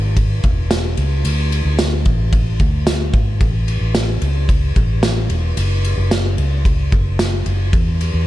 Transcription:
Already playing: fingered electric bass G#1
0.17 kick, ride
0.44 fingered electric bass E1, kick, ride
0.71 snare, ride, tambourine
0.97 fingered electric bass C#2, ride
1.25 fingered electric bass D2, ride
1.52 ride
1.65 fingered electric bass D2
1.79 snare, ride, tambourine
2.05 fingered electric bass A1, kick, ride
2.33 kick, ride
2.60 fingered electric bass D2, kick, ride
2.87 snare, ride, tambourine
3.14 fingered electric bass G#1, kick, ride
3.41 fingered electric bass A1, kick, ride
3.68 ride
3.81 fingered electric bass A1
3.95 snare, ride, tambourine
4.22 fingered electric bass C#2, ride
4.49 kick, ride
4.76 fingered electric bass A1, kick, ride
5.03 snare, ride, tambourine
5.30 fingered electric bass E1, ride
5.57 fingered electric bass F#1, ride
5.84 ride
5.97 fingered electric bass F#1
6.11 snare, ride, tambourine
6.38 fingered electric bass C#2, ride
6.65 kick, ride
6.92 fingered electric bass F#1, kick, ride
7.19 snare, ride, tambourine
7.46 fingered electric bass F#1, ride
7.73 fingered electric bass E2, kick, ride
8.01 ride
8.14 fingered electric bass E2

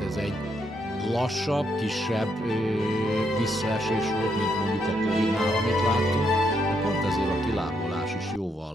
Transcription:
Already playing: double bass section D2, viola section F#3 A3, cello section B4
0.14 violin section E4 E5
0.29 violin section D4 D5
0.45 violin section E4 E5
0.59 violin section F#4 F#5
0.73 double bass section G1, viola section G3 B3, violin section G4 G5
1.18 violin section F#4 F#5
1.33 viola section G3 B3, violin section G4 G5
1.63 violin section A4 A5
1.92 viola section G3 B3, cello section G4, violin section B4 B5
2.21 violin section B4 B5
2.49 violin section A4 A5
2.79 violin section B4 B5
3.07 viola section A3 E4, violin section C5 C6
3.37 violin section B4 B5
3.65 viola section A3 E4, violin section A4 A5
3.95 violin section G4 G5
4.24 violin section B4 B5
4.67 violin section A4 A5
4.80 viola section A3 E4, violin section G4 G5, cello section B4
5.09 violin section E4 E5
5.38 double bass section F#1, viola section A3 D4, cello section A4, violin section C5 C6
5.67 violin section B4 B5
5.95 cello section F#4
6.23 cello section E4, violin section A4 A5
6.52 double bass section G1, viola section B3 D4, cello section D4, violin section G4 G5
6.82 violin section B4 B5
7.09 double bass section D2, viola section C4 D4, cello section F#4, violin section A4 A5
7.53 violin section F#4 F#5
7.68 double bass section G2, viola section B3 D4, violin section F#4 F#5, cello section B4
8.28 viola section B3 D4, violin section G4 G5, cello section G4

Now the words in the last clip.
ez egy lassabb, kisebb ö, visszaesés volt, mint mondjuk a Covid-nál, amit láttunk, de pont ezért a kilábalás is jóval